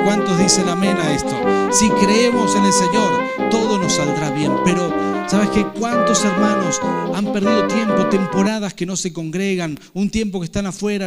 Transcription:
Already playing: tuba F2, flugelhorn G#4
0.16 euphonium G#3, french horn C4, flugelhorn G4, snare
0.29 snare
0.36 tuba C2, euphonium G#3, french horn C4, flugelhorn G#4, snare
0.52 snare
0.61 euphonium G#3, french horn C4, flugelhorn G4, snare
0.81 tuba F2, euphonium G#3, french horn C4, flugelhorn F4, kick
1.03 euphonium G#3, french horn C4, snare
1.07 flugelhorn G#4
1.15 snare
1.22 euphonium G#3, french horn C4, flugelhorn G#4, snare
1.34 snare
1.40 tuba G2, euphonium G3, french horn B3, kick
1.45 flugelhorn G4
1.65 euphonium G3, french horn B3, flugelhorn B4, snare
1.79 snare
1.87 tuba D2, euphonium G3, french horn B3, flugelhorn B4, snare
2.01 snare
2.10 euphonium G3, french horn B3, flugelhorn C5, snare
2.31 tuba G2, euphonium G3, french horn B3, flugelhorn B4, kick
2.55 euphonium G3, french horn B3, snare
2.64 snare
2.73 euphonium G3, french horn B3, snare
2.83 snare
2.92 tuba F2, euphonium G#3, french horn C4, flugelhorn B4, kick
3.16 euphonium G#3, french horn C4, flugelhorn C5, snare
3.27 snare
3.37 tuba C2, euphonium G#3, french horn C4, flugelhorn G#4, snare
3.50 snare
3.60 euphonium G#3, flugelhorn B4, snare
3.64 french horn C4
3.81 tuba F2, euphonium G#3, french horn C4, flugelhorn C5, kick
4.04 euphonium G#3, french horn C4, flugelhorn G#4, snare
4.15 snare
4.23 euphonium G#3, french horn C4, flugelhorn G#4, snare
4.34 snare
4.41 tuba C2, euphonium G3, french horn D#4, kick
4.45 flugelhorn B4
4.55 snare
4.67 euphonium G3, french horn D#4, flugelhorn G4, snare
4.78 snare
4.87 tuba G2, euphonium G3, french horn D#4, flugelhorn G4, snare
5.00 snare
5.12 euphonium G3, trumpet D4, french horn D#4, flugelhorn F4, snare
5.22 snare
5.31 tuba C2, euphonium G3, french horn D#4, trumpet D#4, flugelhorn G4, kick
5.45 snare
5.54 euphonium G3, french horn D#4, snare
5.72 euphonium G3, french horn D#4, snare
5.83 snare
5.92 tuba F2, euphonium G#3, french horn C4, trumpet G#4, flugelhorn D5, kick
6.16 euphonium G#3, french horn C4, trumpet G#4, flugelhorn C5, snare
6.27 snare
6.35 tuba C2, euphonium G#3, french horn C4, trumpet G#4, flugelhorn D5, snare
6.49 snare
6.62 euphonium G#3, french horn C4, trumpet G#4, flugelhorn C5, snare
6.81 tuba F2, euphonium G#3, french horn C4, trumpet G#4, flugelhorn B4, kick
7.03 euphonium G#3, french horn C4, snare
7.14 snare
7.23 euphonium G#3, french horn C4, snare
7.34 snare
7.40 tuba G2, euphonium G3, kick
7.45 french horn B3, trumpet B4, flugelhorn D5
7.67 euphonium G3, french horn B3, trumpet G#4, flugelhorn C5, snare
7.77 snare
7.86 tuba D2, euphonium G3, french horn B3, trumpet B4, flugelhorn D5, snare
8.00 snare
8.11 euphonium G3, french horn B3, trumpet G#4, flugelhorn C5, snare
8.30 tuba G2, euphonium G3, french horn B3, trumpet G4, flugelhorn B4, kick

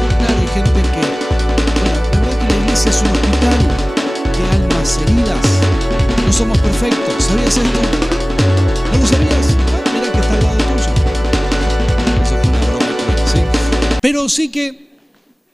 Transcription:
Already playing: 808-style bass A1, analog synth pad F#4 A4 B4 D5 F#5
0.02 snare
0.10 kick, closed hi-hat
0.20 snare
0.29 snare, closed hi-hat
0.39 kick
0.47 analog synth pad F#4 A4 B4 D5 F#5, closed hi-hat
0.66 808-style bass B1, analog synth pad F#4 A4 B4 D5 F#5, kick, closed hi-hat
0.75 snare
0.84 snare, closed hi-hat
1.03 snare, closed hi-hat
1.12 snare
1.21 snare, closed hi-hat
1.31 808-style bass A1, snare
1.39 closed hi-hat
1.49 snare
1.58 snare, closed hi-hat
1.67 snare, closed hi-hat
1.76 analog synth pad F#4 A4 B4 D5 F#5, snare, closed hi-hat
1.86 snare, closed hi-hat
1.95 closed hi-hat
2.04 closed hi-hat
2.13 analog synth pad F#4 A4 B4 D5 F#5, kick, closed hi-hat
2.23 snare
2.31 closed hi-hat
2.41 snare
2.50 808-style bass F#1, snare, closed hi-hat
2.59 snare
2.68 snare, closed hi-hat
2.78 808-style bass A1
2.87 snare, closed hi-hat
2.96 snare
3.05 snare, closed hi-hat
3.15 snare, closed hi-hat
3.23 808-style bass C#2, snare, closed hi-hat
3.33 snare, closed hi-hat
3.42 analog synth pad F#4 A4 B4 D5 F#5, snare, closed hi-hat
3.51 snare, closed hi-hat
3.60 808-style bass F#1, analog synth pad C#4 E4 F#4 A4 C#5, kick, closed hi-hat
3.70 snare
3.79 snare, closed hi-hat
3.89 closed hi-hat
3.97 snare, closed hi-hat
4.07 snare
4.15 closed hi-hat
4.25 808-style bass E1, snare
4.34 closed hi-hat
4.44 snare
4.52 kick, closed hi-hat
4.62 closed hi-hat
4.70 analog synth pad C#4 E4 F#4 A4 C#5, snare, closed hi-hat
4.89 closed hi-hat, open hi-hat
4.99 closed hi-hat
5.07 analog synth pad C#4 E4 F#4 A4 C#5, kick, closed hi-hat
5.17 snare, closed hi-hat
5.26 closed hi-hat
5.35 snare, closed hi-hat
5.44 808-style bass F#2, snare, closed hi-hat
5.54 snare
5.62 snare, closed hi-hat
5.72 808-style bass E1, snare
5.81 closed hi-hat
5.91 snare
5.99 kick, closed hi-hat
6.09 snare
6.18 snare, closed hi-hat
6.27 kick
6.36 analog synth pad C#4 E4 F#4 A4 C#5, closed hi-hat
6.54 808-style bass F#1, analog synth pad C#4 E4 F#4 A4 C#5, kick, closed hi-hat
6.64 snare
6.73 snare, closed hi-hat
6.82 closed hi-hat
6.91 snare, closed hi-hat
7.01 snare
7.10 snare, closed hi-hat
7.20 808-style bass E1, snare
7.28 closed hi-hat
7.37 snare
7.47 snare, closed hi-hat
7.56 snare, closed hi-hat
7.65 analog synth pad C#4 E4 F#4 A4 C#5, snare, closed hi-hat
7.75 snare, closed hi-hat
7.83 snare, closed hi-hat, open hi-hat
7.93 snare, closed hi-hat
8.02 analog synth pad C#4 E4 F#4 A4 C#5, snare, closed hi-hat
8.12 snare, closed hi-hat
8.20 closed hi-hat
8.29 snare, closed hi-hat
8.38 808-style bass F#2, snare, closed hi-hat
8.48 snare
8.57 snare, closed hi-hat
8.67 808-style bass E1, snare
8.76 closed hi-hat
8.85 snare
8.94 808-style bass B1, kick, closed hi-hat
9.03 snare
9.12 808-style bass C#2, snare, closed hi-hat
9.22 analog synth pad C#4 E4 F#4 A4 C#5, kick
9.31 snare, closed hi-hat
9.49 808-style bass B1, analog synth pad F#4 A4 B4 D5 F#5, kick, closed hi-hat
9.59 snare
9.67 snare, closed hi-hat
9.77 closed hi-hat
9.86 snare, closed hi-hat
9.96 snare
10.04 closed hi-hat
10.14 808-style bass A1, snare
10.22 closed hi-hat
10.32 snare
10.41 kick, closed hi-hat
10.51 closed hi-hat
10.59 analog synth pad F#4 A4 B4 D5 F#5, snare, closed hi-hat
10.78 closed hi-hat, open hi-hat
10.88 closed hi-hat
10.96 analog synth pad F#4 A4 B4 D5 F#5, kick, closed hi-hat
11.06 snare, closed hi-hat
11.15 closed hi-hat
11.25 snare, closed hi-hat
11.33 808-style bass F#1, snare, closed hi-hat
11.43 snare
11.51 snare, closed hi-hat
11.61 808-style bass A1, snare
11.69 closed hi-hat
11.79 snare
11.89 kick, closed hi-hat
11.98 snare
12.07 snare, closed hi-hat
12.17 kick
12.25 analog synth pad F#4 A4 B4 D5 F#5, closed hi-hat
12.43 808-style bass B1, analog synth pad F#4 A4 B4 D5 F#5, kick, closed hi-hat
12.53 snare
12.62 snare, closed hi-hat
12.71 closed hi-hat
12.80 snare, closed hi-hat
12.90 snare
12.99 snare, closed hi-hat
13.08 808-style bass A1, snare
13.17 closed hi-hat
13.27 snare
13.36 kick, closed hi-hat
13.45 closed hi-hat
13.54 analog synth pad F#4 A4 B4 D5 F#5, snare, closed hi-hat
13.72 snare, closed hi-hat, open hi-hat
13.82 snare, closed hi-hat
13.91 analog synth pad F#4 A4 B4 D5 F#5, snare, closed hi-hat

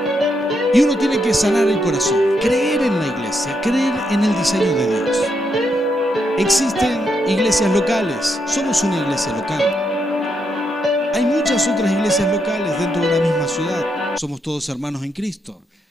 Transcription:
Already playing: clean electric guitar G2 F#3 B3 D4
0.06 electric slide guitar C#5
0.17 clean electric guitar G2 F#3 B3 D4, electric slide guitar D5
0.49 clean electric guitar G2 F#3 B3 D4, electric slide guitar B4
0.67 clean electric guitar F#3 B3 D4
0.98 clean electric guitar F#3 B3 D4, electric slide guitar A4
1.13 clean electric guitar G2 F#3 B3 D4, electric slide guitar A4
1.28 clean electric guitar F#3 B3 D4
1.43 clean electric guitar G2 B3 D4, electric slide guitar G4
1.75 electric slide guitar F#4
1.91 clean electric guitar F#3 B3 D4
2.06 clean electric guitar G2 B3, electric slide guitar G4
2.10 clean electric guitar D4
2.37 clean electric guitar G2 F#3 B3, electric slide guitar B4
2.42 clean electric guitar D4
2.69 clean electric guitar G2 F#3 B3 D4
3.01 clean electric guitar G2 F#3 B3 D4
3.16 clean electric guitar F#3 B3 D4
3.46 clean electric guitar B3 D4
3.50 clean electric guitar F#3
3.62 clean electric guitar G2 F#3 B3 D4
3.79 clean electric guitar F#3 B3 D4
3.94 clean electric guitar G2 F#3 B3 D4
4.26 clean electric guitar A2 G3 C#4 E4
4.60 electric slide guitar A4
4.88 clean electric guitar A2 G3 C#4 E4
5.06 electric slide guitar B4
5.19 clean electric guitar A2 G3 C#4 E4, electric slide guitar C#5
5.50 clean electric guitar A2 G3 C#4 E4, electric slide guitar B4
5.66 clean electric guitar G3 C#4 E4
5.97 clean electric guitar G3 C#4 E4
6.13 clean electric guitar A2 G3 C#4 E4, electric slide guitar A4
6.28 clean electric guitar G3 C#4 E4
6.44 clean electric guitar A2 G3 C#4 E4, electric slide guitar G4
6.75 clean electric guitar B2 F#3 A3 D4, electric slide guitar F#4
7.06 electric slide guitar A4
7.38 clean electric guitar B2 F#3 A3 D4, electric slide guitar B4
7.69 clean electric guitar B2 F#3 A3 D4
8.00 clean electric guitar B2 F#3 A3 D4
8.16 clean electric guitar F#3 A3 D4
8.47 clean electric guitar F#3 A3 D4
8.63 clean electric guitar B2 F#3 A3 D4
8.79 clean electric guitar F#3 A3 D4
8.95 clean electric guitar B2 F#3 A3 D4
9.43 clean electric guitar F#3 A3 D4
9.57 clean electric guitar G2 F#3 B3 D4, electric slide guitar D5
9.88 clean electric guitar G2 F#3 B3 D4
10.20 clean electric guitar G2 F#3 B3 D4
10.43 electric slide guitar C#5
10.51 clean electric guitar G2 F#3 B3 D4
10.67 clean electric guitar F#3 B3 D4
10.84 electric slide guitar D5
10.98 clean electric guitar F#3 B3 D4
11.14 clean electric guitar G2 F#3 B3 D4
11.30 clean electric guitar F#3 B3 D4
11.45 clean electric guitar G2 F#3 B3 D4, electric slide guitar E5
11.92 clean electric guitar F#3 B3 D4
12.08 clean electric guitar G2 F#3 B3 D4, electric slide guitar D5
12.40 clean electric guitar G2 F#3 B3 D4
12.71 clean electric guitar G2 F#3 B3 D4
13.01 clean electric guitar G2 F#3 B3 D4, electric slide guitar B4
13.18 clean electric guitar F#3 B3 D4
13.49 clean electric guitar F#3 B3 D4
13.64 clean electric guitar G2 F#3 B3 D4
13.79 clean electric guitar F#3 B3 D4
13.96 clean electric guitar G2 F#3 B3 D4

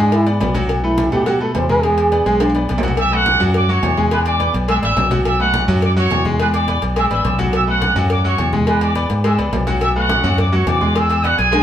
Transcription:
Already playing: trombone D4
0.00 fingered electric bass G#2, grand piano G#3 G#4 G#5
0.12 trombone E4, cowbell, high conga, low agogo
0.26 grand piano B3 B4 D5, cowbell
0.40 fingered electric bass B1, grand piano B3 B4 D5, cowbell, high conga, low timbale, low agogo
0.54 grand piano F#3 F#4 F#5, cowbell, high conga, low agogo
0.69 cowbell, high conga, low agogo
0.83 grand piano A3 A4 B4, trombone E4, high conga
0.98 cowbell, high conga, low agogo
1.12 fingered electric bass B2, grand piano A3 A4 B4, trombone G4, high conga, low conga, low agogo
1.26 grand piano F#3 F#4 F#5, trombone G4, cowbell, high conga
1.40 grand piano A3 A4 B4, trombone A4, high conga
1.54 fingered electric bass E2, trombone C5, cowbell, high conga, low timbale, low agogo
1.69 grand piano G#3 G#4 G#5, trombone B4, high conga
1.83 grand piano G#3 G#4 G#5, trombone G#4, cowbell, high conga, low agogo
1.98 cowbell, high conga, low agogo
2.12 grand piano B3 B4 D5, cowbell, high conga
2.26 fingered electric bass B1, grand piano G#3 G#4 G#5, cowbell, high conga, low agogo
2.40 cowbell, high conga, high timbale, low agogo
2.50 high timbale
2.55 grand piano B3 B4 D5, cowbell
2.69 fingered electric bass B1, grand piano B3 B4 D5, cowbell, high conga, low agogo
2.78 low timbale
2.83 grand piano F#3 F#4 F#5, cowbell, high conga, low agogo
2.88 low timbale
2.97 trumpet section E5 E6, cowbell, high conga, low agogo
3.12 grand piano A3 A4 B4, trumpet section F#4 F#5, high conga
3.26 cowbell, high conga, low agogo
3.40 fingered electric bass F#2, grand piano F#3 F#4 F#5, high conga, low conga, low agogo
3.54 trumpet section D5 D6, cowbell, high conga
3.69 grand piano F#3 F#4 F#5, trumpet section C#5 C#6, high conga
3.83 fingered electric bass E2, cowbell, high conga, low timbale, low agogo
3.97 grand piano G#3 G#4 G#5, high conga
4.11 grand piano G#3 G#4 G#5, trumpet section B4 B5, cowbell, high conga, low agogo
4.25 trumpet section D5 D6, cowbell, low agogo
4.40 grand piano B3 B4 D5, cowbell, high conga
4.54 fingered electric bass B1, cowbell, high conga, low agogo
4.68 grand piano G#3 G#4 G#5, trumpet section E5 E6, cowbell, low agogo
4.82 fingered electric bass A1, grand piano B3 B4 D5, trumpet section E5 E6, cowbell, high conga
4.97 fingered electric bass B1, cowbell, high conga, low timbale, low agogo
5.11 grand piano F#3 F#4 F#5, cowbell, high conga, low agogo
5.25 trumpet section E5 E6, cowbell, high conga, low agogo
5.40 grand piano A3 A4 B4, trumpet section F#4 F#5, high conga
5.54 cowbell, high conga, low agogo
5.68 fingered electric bass F#2, grand piano F#3 F#4 F#5, high conga, low conga, low agogo
5.82 trumpet section D5 D6, cowbell, high conga
5.97 grand piano F#3 F#4 F#5, trumpet section C#5 C#6, high conga
6.11 fingered electric bass E2, cowbell, high conga, low timbale, low agogo
6.25 grand piano G#3 G#4 G#5, high conga
6.39 grand piano G#3 G#4 G#5, trumpet section B4 B5, cowbell, high conga, low agogo
6.54 trumpet section D5 D6, cowbell, high conga, low agogo
6.68 grand piano B3 B4 D5, cowbell, high conga
6.82 fingered electric bass B1, cowbell, high conga, low agogo
6.96 grand piano G#3 G#4 G#5, trumpet section E5 E6, cowbell, high conga, low agogo
7.10 fingered electric bass A1, grand piano B3 B4 D5, trumpet section E5 E6, cowbell, high conga
7.25 fingered electric bass B1, cowbell, high conga, low agogo
7.39 grand piano F#3 F#4 F#5, cowbell, high conga, low agogo
7.53 trumpet section E5 E6, cowbell, high conga, low agogo
7.67 grand piano A3 A4 B4, trumpet section F#4 F#5, high conga
7.82 cowbell, high conga, low agogo
7.96 fingered electric bass F#2, grand piano F#3 F#4 F#5, high conga, low conga, low agogo
8.10 trumpet section D5 D6, cowbell, high conga
8.24 grand piano F#3 F#4 F#5, trumpet section C#5 C#6, high conga
8.38 fingered electric bass E2, cowbell, high conga, low agogo
8.53 grand piano G#3 G#4 G#5, high conga
8.67 grand piano G#3 G#4 G#5, trumpet section B4 B5, cowbell, high conga, low agogo
8.81 trumpet section D5 D6, cowbell, high conga, low agogo
8.95 grand piano B3 B4 D5, cowbell, high conga
9.10 fingered electric bass G#2, cowbell, high conga, low agogo
9.24 grand piano G#3 G#4 G#5, trumpet section E5 E6, cowbell, high conga, low agogo
9.38 fingered electric bass C#2, grand piano B3 B4 D5, cowbell, high conga
9.53 fingered electric bass B1, cowbell, high conga, low timbale, low agogo
9.67 grand piano F#3 F#4 F#5, cowbell, high conga, low agogo
9.81 trumpet section E5 E6, cowbell, high conga, low agogo
9.95 grand piano A3 A4 B4, trumpet section F#4 F#5, high conga
10.09 cowbell, high conga, low agogo
10.24 fingered electric bass F#2, grand piano F#3 F#4 F#5, high conga, low conga, low agogo
10.38 trumpet section D5 D6, cowbell, high conga, low conga
10.52 grand piano F#3 F#4 F#5, trumpet section C#5 C#6, high conga
10.66 fingered electric bass E2, trumpet section D5 D6, cowbell, high conga, low timbale, low agogo
10.81 grand piano G#3 G#4 G#5, high conga
10.95 grand piano G#3 G#4 G#5, trumpet section E5 E6, cowbell, high conga, low agogo
11.10 cowbell, high conga, low agogo
11.23 grand piano B3 B4 D5, trumpet section F#4 F#5, cowbell, high conga
11.38 fingered electric bass B1, trumpet section G#4 G#5, cowbell, high conga, low agogo
11.52 grand piano G#3 G#4 G#5, cowbell, high conga, high timbale, low agogo

